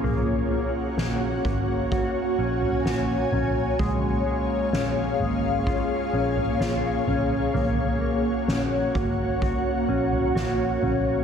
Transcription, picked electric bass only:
X:1
M:4/4
L:1/16
Q:1/4=64
K:Gblyd
V:1 name="Picked electric bass" clef=bass
B,,,4 B,,,2 A,,,3 z B,,,2 B,,,2 B,,,2 | B,,,4 B,,,2 A,,,3 z B,,,2 B,,,2 B,,,2 | B,,,4 B,,,2 A,,,3 z B,,,2 B,,,2 B,,,2 |]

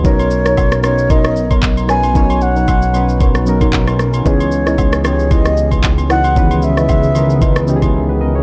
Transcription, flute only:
X:1
M:4/4
L:1/8
Q:"Swing 16ths" 1/4=114
K:B
V:1 name="Flute"
c3 c d2 z g- | g f4 z3 | c3 c d2 z f- | f e4 z3 |]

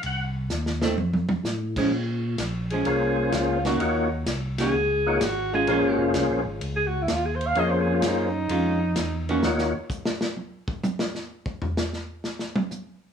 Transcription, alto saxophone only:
X:1
M:4/4
L:1/16
Q:"Swing" 1/4=128
K:Bbm
V:1 name="Alto saxophone"
z16 | z6 A6 F2 G2- | G4 z2 A6 G2 A2- | A4 z4 z A G =E F A c f |
e c A F E8- E3 z | z16 | z16 |]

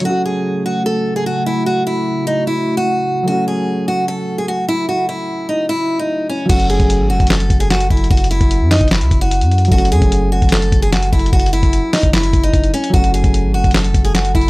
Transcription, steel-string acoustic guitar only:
X:1
M:4/4
L:1/16
Q:1/4=149
K:F#m
V:1 name="Steel-string acoustic guitar"
F2 G4 F2 A3 G F2 E2 | F2 E4 ^D2 E3 F4- F | F2 G4 F2 A3 G F2 E2 | F2 E4 ^D2 E3 D3 C2 |
F2 G4 F2 A3 G F2 E2 | F2 E4 ^D2 E3 F4- F | F2 G4 F2 A3 G F2 E2 | F2 E4 ^D2 E3 D3 C2 |
F2 G4 F2 A3 G F2 E2 |]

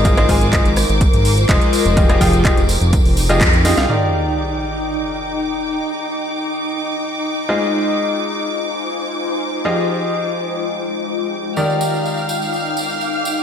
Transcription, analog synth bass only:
X:1
M:4/4
L:1/16
Q:1/4=125
K:Eb
V:1 name="Analog synth bass" clef=bass
A,,,2 A,,,3 A,,,2 A,,,2 A,,,3 F,,, z2 F,,,- | F,,,2 F,,,3 F,,,2 F,,,2 F,,,3 F,,3 C,, | z16 | z16 |
z16 | z16 | z16 |]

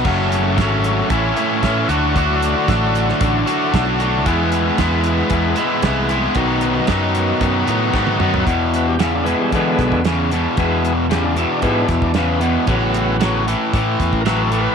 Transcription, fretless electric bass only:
X:1
M:4/4
L:1/16
Q:1/4=114
K:Bmix
V:1 name="Fretless electric bass" clef=bass
F,,,4 G,,,4 A,,,2 z2 A,,2 =D,,2- | =D,,4 A,,,4 A,,,2 z2 B,,,4 | E,,4 E,,4 E,,2 z2 =C,,4 | B,,,4 F,,4 F,,2 A,,2 G,,2 F,,2 |
[K:Emix] E,,8 E,2 B,,, E,,4- E,, | E,,8 G,,2 E,, E,,4- E,, | A,,,8 A,,2 E,, A,,,4- A,,, |]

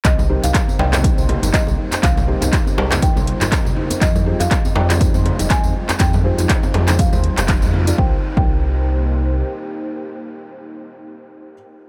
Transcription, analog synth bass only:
X:1
M:4/4
L:1/16
Q:"Swing 16ths" 1/4=121
K:Cm
V:1 name="Analog synth bass" clef=bass
C,,2 z C,, z2 C,,2 z C,, z G,,, z C,, z2 | C,,2 z C,, z2 C,,2 z C,, z G,,, z C,, z2 | F,,2 z F,, z2 F,,2 z F,, z F,,, z F,, z2 | F,,2 z F,, z2 F,,2 z E,, z F,,,2 F,,2 z |
C,, z2 C,,8- C,, z4 | z16 |]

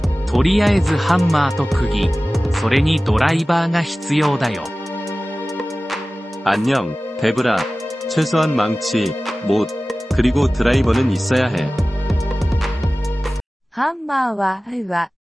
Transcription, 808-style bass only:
X:1
M:4/4
L:1/16
Q:1/4=143
K:Gphr
V:1 name="808-style bass" clef=bass
G,,,2 D,, G,,,2 G,, G,,8- G,,2 | G,,,3 G,,,2 B,, G,,4 G,,3 G,,2 D, | z16 | z16 |
z16 | z16 | G,,,2 G,, G,,,2 B,,, G,,6- G,, D,3 | G,,,3 G,,,3 G,,,3 D,, G,,,6 |]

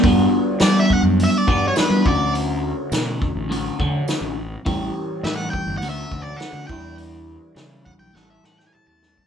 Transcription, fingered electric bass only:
X:1
M:4/4
L:1/16
Q:1/4=103
K:Glyd
V:1 name="Fingered electric bass" clef=bass
G,,2 z2 G,2 z F,,2 z G,,2 z G, D,,2- | D,,4 B,,3 A,,,3 D,2 z A,,,3 | A,,,2 z2 A,,2 z G,,, D,,2 D,,2 z D, E,,2- | E,,4 C,3 B,,, A,,,2 A,,2 z E,,3 |]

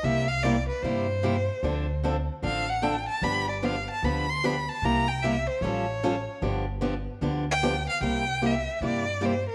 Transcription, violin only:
X:1
M:4/4
L:1/8
Q:"Swing" 1/4=150
K:Gdor
V:1 name="Violin"
e f d =B c4- | c2 z2 f ^f g a | =b d f a b c' b a | b g e c ^c4 |
z4 z g2 f | g2 e2 d2 c B |]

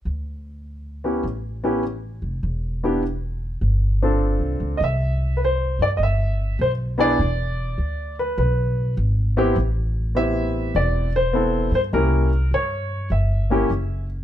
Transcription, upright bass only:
X:1
M:4/4
L:1/8
Q:"Swing" 1/4=101
K:C
V:1 name="Upright bass" clef=bass
D,,4 A,,,3 F,,, | E,,,4 G,,,2- (3G,,, C,, _D,, | C,,3 G,, G,,,2 B,,,2 | E,,,2 D,,2 B,,,2 ^G,,,2 |
A,,,4 E,,,3 G,, | C,,2 G,,2 G,,,2 ^F,,,2 |]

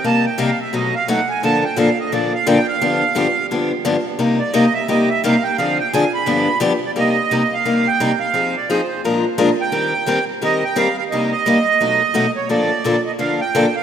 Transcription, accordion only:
X:1
M:4/4
L:1/8
Q:"Swing" 1/4=174
K:Cm
V:1 name="Accordion"
=a g f =e ^d f ^f _a | =a g f e d f g f- | f4 z4 | z d e =e _e =e f g |
f g a =b3 z d | e3 f2 g2 f- | f d c2 z3 g- | g3 z e g f f |
e e6 _d | d3 e f g2 f |]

